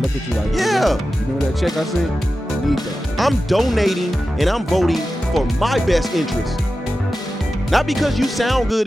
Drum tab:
CC |x---------------|----------------|----------------|----------------|
HH |x-x-x-x-x-x-x-x-|x-x-x-x-x-x-x-x-|x-x-x-x-x-x-x-x-|x-x-x-x-x-x-x-x-|
SD |----o-------o---|----o-----o-o---|----o-------o---|----o-----o-o---|
T2 |-------o--------|-------o--------|-------o--------|-------o--------|
BD |o-------o-------|o-----o-o-----o-|o-------o-------|o-----o-o-----o-|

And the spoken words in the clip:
look at you like, Yeah. nigga, you remember that check I sent? I need that. I'm donating and I'm voting for my best interest. Not because you sound good